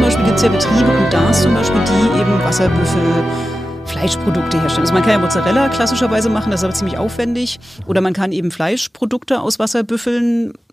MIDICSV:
0, 0, Header, 1, 8, 480
1, 0, Start_track
1, 0, Key_signature, 1, "minor"
1, 0, Tempo, 482315
1, 636, Time_signature, 2, 2, 24, 8
1, 1601, Tempo, 530973
1, 2561, Tempo, 596421
1, 7695, End_track
2, 0, Start_track
2, 0, Title_t, "Violin section"
2, 0, Program_c, 0, 48
2, 0, Note_on_c, 0, 78, 67
2, 156, Note_off_c, 0, 78, 0
2, 172, Note_on_c, 0, 79, 59
2, 643, Note_off_c, 0, 79, 0
2, 648, Note_on_c, 0, 76, 67
2, 1112, Note_on_c, 0, 78, 66
2, 1118, Note_off_c, 0, 76, 0
2, 2047, Note_off_c, 0, 78, 0
2, 2067, Note_on_c, 0, 78, 47
2, 2551, Note_off_c, 0, 78, 0
2, 2558, Note_on_c, 0, 79, 45
2, 3255, Note_off_c, 0, 79, 0
2, 3521, Note_on_c, 0, 79, 40
2, 6052, Note_off_c, 0, 79, 0
2, 7695, End_track
3, 0, Start_track
3, 0, Title_t, "Cor anglais"
3, 0, Program_c, 1, 69
3, 0, Note_on_c, 1, 74, 77
3, 153, Note_on_c, 1, 76, 69
3, 168, Note_off_c, 1, 74, 0
3, 514, Note_off_c, 1, 76, 0
3, 523, Note_on_c, 1, 74, 80
3, 646, Note_on_c, 1, 72, 84
3, 661, Note_off_c, 1, 74, 0
3, 760, Note_off_c, 1, 72, 0
3, 768, Note_on_c, 1, 71, 68
3, 866, Note_off_c, 1, 71, 0
3, 871, Note_on_c, 1, 72, 82
3, 1103, Note_off_c, 1, 72, 0
3, 1109, Note_on_c, 1, 74, 73
3, 1468, Note_off_c, 1, 74, 0
3, 1481, Note_on_c, 1, 72, 73
3, 1600, Note_off_c, 1, 72, 0
3, 1604, Note_on_c, 1, 70, 76
3, 1714, Note_off_c, 1, 70, 0
3, 1727, Note_on_c, 1, 68, 63
3, 1776, Note_off_c, 1, 68, 0
3, 1836, Note_on_c, 1, 70, 72
3, 2075, Note_on_c, 1, 75, 63
3, 2089, Note_off_c, 1, 70, 0
3, 2320, Note_on_c, 1, 71, 64
3, 2334, Note_off_c, 1, 75, 0
3, 2572, Note_on_c, 1, 67, 54
3, 2584, Note_off_c, 1, 71, 0
3, 3276, Note_off_c, 1, 67, 0
3, 3521, Note_on_c, 1, 64, 65
3, 6052, Note_off_c, 1, 64, 0
3, 7695, End_track
4, 0, Start_track
4, 0, Title_t, "Violin section"
4, 0, Program_c, 2, 48
4, 53, Note_on_c, 2, 62, 50
4, 53, Note_on_c, 2, 66, 41
4, 164, Note_off_c, 2, 66, 0
4, 166, Note_off_c, 2, 62, 0
4, 172, Note_on_c, 2, 67, 51
4, 175, Note_on_c, 2, 66, 54
4, 277, Note_off_c, 2, 67, 0
4, 279, Note_off_c, 2, 66, 0
4, 297, Note_on_c, 2, 66, 49
4, 300, Note_on_c, 2, 62, 45
4, 405, Note_off_c, 2, 66, 0
4, 409, Note_off_c, 2, 62, 0
4, 414, Note_on_c, 2, 67, 55
4, 417, Note_on_c, 2, 66, 55
4, 518, Note_off_c, 2, 66, 0
4, 525, Note_off_c, 2, 67, 0
4, 527, Note_on_c, 2, 62, 53
4, 530, Note_on_c, 2, 66, 52
4, 640, Note_on_c, 2, 67, 65
4, 641, Note_off_c, 2, 62, 0
4, 643, Note_off_c, 2, 66, 0
4, 644, Note_off_c, 2, 67, 0
4, 644, Note_on_c, 2, 67, 65
4, 750, Note_off_c, 2, 67, 0
4, 766, Note_on_c, 2, 72, 51
4, 770, Note_on_c, 2, 64, 52
4, 879, Note_off_c, 2, 72, 0
4, 880, Note_on_c, 2, 67, 54
4, 881, Note_off_c, 2, 64, 0
4, 882, Note_off_c, 2, 67, 0
4, 882, Note_on_c, 2, 67, 42
4, 996, Note_off_c, 2, 67, 0
4, 1002, Note_on_c, 2, 72, 46
4, 1005, Note_on_c, 2, 64, 49
4, 1117, Note_off_c, 2, 72, 0
4, 1117, Note_on_c, 2, 66, 57
4, 1118, Note_off_c, 2, 64, 0
4, 1118, Note_off_c, 2, 66, 0
4, 1118, Note_on_c, 2, 66, 46
4, 1227, Note_off_c, 2, 66, 0
4, 1240, Note_on_c, 2, 69, 45
4, 1241, Note_on_c, 2, 64, 49
4, 1358, Note_off_c, 2, 69, 0
4, 1358, Note_on_c, 2, 66, 53
4, 1359, Note_off_c, 2, 64, 0
4, 1361, Note_off_c, 2, 66, 0
4, 1361, Note_on_c, 2, 66, 52
4, 1473, Note_on_c, 2, 64, 47
4, 1475, Note_on_c, 2, 69, 50
4, 1480, Note_off_c, 2, 66, 0
4, 1594, Note_off_c, 2, 64, 0
4, 1600, Note_off_c, 2, 69, 0
4, 1605, Note_on_c, 2, 64, 59
4, 1606, Note_on_c, 2, 66, 64
4, 2035, Note_off_c, 2, 64, 0
4, 2036, Note_off_c, 2, 66, 0
4, 2072, Note_on_c, 2, 63, 48
4, 2073, Note_on_c, 2, 66, 48
4, 2553, Note_off_c, 2, 63, 0
4, 2554, Note_off_c, 2, 66, 0
4, 2569, Note_on_c, 2, 64, 46
4, 2570, Note_on_c, 2, 67, 45
4, 3305, Note_off_c, 2, 67, 0
4, 3319, Note_off_c, 2, 64, 0
4, 3518, Note_on_c, 2, 64, 51
4, 6051, Note_off_c, 2, 64, 0
4, 7695, End_track
5, 0, Start_track
5, 0, Title_t, "Viola section"
5, 0, Program_c, 3, 48
5, 53, Note_on_c, 3, 54, 48
5, 153, Note_off_c, 3, 54, 0
5, 165, Note_on_c, 3, 54, 56
5, 170, Note_on_c, 3, 59, 53
5, 273, Note_off_c, 3, 54, 0
5, 276, Note_off_c, 3, 59, 0
5, 287, Note_on_c, 3, 54, 55
5, 287, Note_on_c, 3, 55, 56
5, 388, Note_off_c, 3, 54, 0
5, 400, Note_on_c, 3, 54, 49
5, 401, Note_on_c, 3, 59, 50
5, 402, Note_off_c, 3, 55, 0
5, 512, Note_off_c, 3, 54, 0
5, 519, Note_off_c, 3, 59, 0
5, 523, Note_on_c, 3, 55, 47
5, 524, Note_on_c, 3, 54, 48
5, 637, Note_on_c, 3, 60, 55
5, 639, Note_off_c, 3, 55, 0
5, 639, Note_on_c, 3, 52, 60
5, 640, Note_off_c, 3, 54, 0
5, 747, Note_off_c, 3, 60, 0
5, 748, Note_off_c, 3, 52, 0
5, 760, Note_on_c, 3, 64, 50
5, 761, Note_on_c, 3, 55, 54
5, 876, Note_off_c, 3, 55, 0
5, 876, Note_off_c, 3, 64, 0
5, 876, Note_on_c, 3, 52, 61
5, 876, Note_on_c, 3, 60, 56
5, 993, Note_off_c, 3, 52, 0
5, 994, Note_off_c, 3, 60, 0
5, 1003, Note_on_c, 3, 64, 50
5, 1004, Note_on_c, 3, 55, 51
5, 1117, Note_off_c, 3, 64, 0
5, 1118, Note_off_c, 3, 55, 0
5, 1119, Note_on_c, 3, 54, 55
5, 1120, Note_on_c, 3, 60, 48
5, 1228, Note_off_c, 3, 54, 0
5, 1228, Note_off_c, 3, 60, 0
5, 1238, Note_on_c, 3, 57, 54
5, 1239, Note_off_c, 3, 57, 0
5, 1239, Note_on_c, 3, 57, 50
5, 1357, Note_off_c, 3, 57, 0
5, 1363, Note_on_c, 3, 60, 49
5, 1365, Note_on_c, 3, 54, 50
5, 1481, Note_off_c, 3, 60, 0
5, 1482, Note_off_c, 3, 54, 0
5, 1487, Note_on_c, 3, 57, 41
5, 1489, Note_off_c, 3, 57, 0
5, 1489, Note_on_c, 3, 57, 44
5, 1606, Note_off_c, 3, 57, 0
5, 1609, Note_on_c, 3, 61, 60
5, 1611, Note_on_c, 3, 54, 59
5, 2038, Note_off_c, 3, 54, 0
5, 2038, Note_off_c, 3, 61, 0
5, 2075, Note_on_c, 3, 54, 51
5, 2076, Note_on_c, 3, 59, 56
5, 2555, Note_off_c, 3, 54, 0
5, 2556, Note_off_c, 3, 59, 0
5, 2568, Note_on_c, 3, 52, 43
5, 2569, Note_on_c, 3, 59, 43
5, 3304, Note_off_c, 3, 59, 0
5, 3319, Note_off_c, 3, 52, 0
5, 3517, Note_on_c, 3, 59, 47
5, 6050, Note_off_c, 3, 59, 0
5, 7695, End_track
6, 0, Start_track
6, 0, Title_t, "Cello section"
6, 0, Program_c, 4, 48
6, 0, Note_on_c, 4, 38, 64
6, 105, Note_off_c, 4, 38, 0
6, 156, Note_on_c, 4, 43, 67
6, 578, Note_off_c, 4, 43, 0
6, 637, Note_on_c, 4, 48, 61
6, 1056, Note_off_c, 4, 48, 0
6, 1108, Note_on_c, 4, 42, 66
6, 1540, Note_off_c, 4, 42, 0
6, 1601, Note_on_c, 4, 42, 53
6, 2033, Note_off_c, 4, 42, 0
6, 2063, Note_on_c, 4, 47, 51
6, 2549, Note_off_c, 4, 47, 0
6, 2555, Note_on_c, 4, 40, 44
6, 3312, Note_off_c, 4, 40, 0
6, 3509, Note_on_c, 4, 40, 43
6, 6046, Note_off_c, 4, 40, 0
6, 7695, End_track
7, 0, Start_track
7, 0, Title_t, "Timpani"
7, 0, Program_c, 5, 47
7, 2560, Note_on_c, 5, 40, 56
7, 3238, Note_off_c, 5, 40, 0
7, 3518, Note_on_c, 5, 40, 37
7, 6614, Note_off_c, 5, 40, 0
7, 7695, End_track
8, 0, Start_track
8, 0, Title_t, "Double bass section"
8, 0, Program_c, 6, 48
8, 0, Note_on_c, 6, 38, 72
8, 106, Note_off_c, 6, 38, 0
8, 162, Note_on_c, 6, 31, 70
8, 581, Note_off_c, 6, 31, 0
8, 640, Note_on_c, 6, 36, 71
8, 1057, Note_off_c, 6, 36, 0
8, 1117, Note_on_c, 6, 30, 64
8, 1545, Note_off_c, 6, 30, 0
8, 1611, Note_on_c, 6, 30, 57
8, 2038, Note_off_c, 6, 30, 0
8, 2074, Note_on_c, 6, 35, 57
8, 2554, Note_off_c, 6, 35, 0
8, 2566, Note_on_c, 6, 28, 49
8, 3318, Note_off_c, 6, 28, 0
8, 3518, Note_on_c, 6, 28, 52
8, 6050, Note_off_c, 6, 28, 0
8, 7695, End_track
0, 0, End_of_file